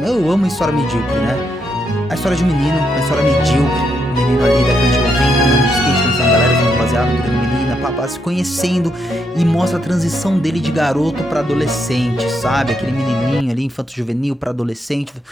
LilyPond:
<<
  \new Staff \with { instrumentName = "Violin section" } { \time 2/4 \key b \major \tempo 4 = 117 fis''8. gis''16 ais''8 b''8 | cis'''8 fis''8 ais''8 gis''8 | fis''8. gis''16 ais''8 b''8 | cis'''8 fis''8 ais''8 r8 |
\key fis \major b''8 cis'''8 dis'''8. eis'''16 | gis'''4 fis'''8 eis'''8 | e'''8. cis'''16 b''8 fis''8 | gis''4. r8 |
r8 fis''16 r8. fis''16 r16 | r8 eis''16 r8. eis''16 r16 | r8 fis''16 r8. eis''16 r16 | r8 fis''16 r8. fis''16 r16 |
\key fis \dorian fis''4 gis''4 | }
  \new Staff \with { instrumentName = "Violin section" } { \time 2/4 \key b \major fis'8. gis'16 ais'8 b'8 | cis''8 fis'8 ais'8 gis'8 | fis'8. gis'16 ais'8 b'8 | cis''8 fis'8 ais'8 r8 |
\key fis \major b'8 cis''8 dis''8. eis''16 | gis''4 fis''8 eis''8 | e''8. cis''16 b'8 fis'8 | gis'4. r8 |
r8 cis''16 r8. cis''16 r16 | r8 cis''16 r8. cis''16 r16 | r8 cis''16 r8. cis''16 r16 | r8 cis''16 r8. cis''16 r16 |
\key fis \dorian cis''4 e''4 | }
  \new Staff \with { instrumentName = "Viola section" } { \time 2/4 \key b \major fis8. gis16 ais8 b8 | cis'8 fis8 ais8 gis8 | <dis' fis'>4 <e' fis'>4 | <b fis'>2 |
\key fis \major <b gis'>4 <b gis'>4 | <b eis'>4 <ais fis'>4 | <ais fis'>4 <b fis'>4 | <cis' fis'>4 eis'8 dis'8 |
r8 ais16 r8. ais16 r16 | r8 b16 r8. b16 r16 | r8 ais16 r8. b16 r16 | r8 ais16 r8. ais16 r16 |
\key fis \dorian fis16 cis'16 r16 fis16 r16 gis16 e16 b16 | }
  \new Staff \with { instrumentName = "Cello section" } { \time 2/4 \key b \major fis,8. gis,16 ais,8 b,8 | cis8 fis,8 ais,8 gis,8 | b,4 cis4 | dis4 cis4 |
\key fis \major b,2 | cis4 fis,4 | e,4 dis,4 | cis,4. r8 |
cis'8. fis'16 eis'8 fis'8 | gis'8 eis'8 cis'4 | ais8. dis'16 cis'8 eis'8 | fis'8 dis'8 fis'8 ais'8 |
\key fis \dorian cis''8 dis''8 cis''8. b'16 | }
  \new Staff \with { instrumentName = "Double bass section" } { \clef bass \time 2/4 \key b \major fis,,8. r16 ais,,8 b,,8 | cis,8 fis,,8 ais,,8 gis,,8 | b,,4 cis,4 | dis,4 cis,4 |
\key fis \major b,,2 | cis,4 fis,,4 | e,,4 dis,4 | cis,4. r8 |
fis,8. r16 ais,,8. r16 | gis,,8. r16 gis,,8. r16 | fis,,8. r16 gis,,8. r16 | ais,,8. r16 ais,,8. r16 |
\key fis \dorian a,,16 a,,16 r16 a,,16 r16 gis,,16 gis,,16 gis,,16 | }
>>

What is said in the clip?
Eu amo história medíocre, né? A história de um menino, uma história medíocre. Um menino ali da década de 90 andando de skate, conhecendo uma galera, falando baseado, pegando menina, papá, se conhecendo. E mostra a transição dele de garoto para adolescente, sabe? Aquele menininho ali, infanto juvenil para adolescente.